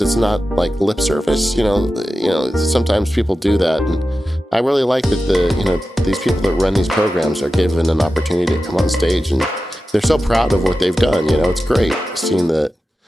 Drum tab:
CC |----------------|----------------|x---------------|----------------|
HH |----------------|----------------|--x---x---x---x-|--x---x---x---x-|
SH |----------------|----------------|xxxxxxxxxxxxxxxx|xxxxxxxxxxxxxxxx|
CP |----------------|----------------|------------x---|------------x---|
SD |----------------|----------------|--r-r--r-r--r---|----r-r--r--r---|
BD |----------------|----------------|o--o--o-o--o----|o--o--o-o-------|

CC |----------------|
HH |--x---x---x---x-|
SH |xxxxxxxxxxxxxxxx|
CP |------------x---|
SD |--r-r--r-r--r---|
BD |o--o--o-o--o----|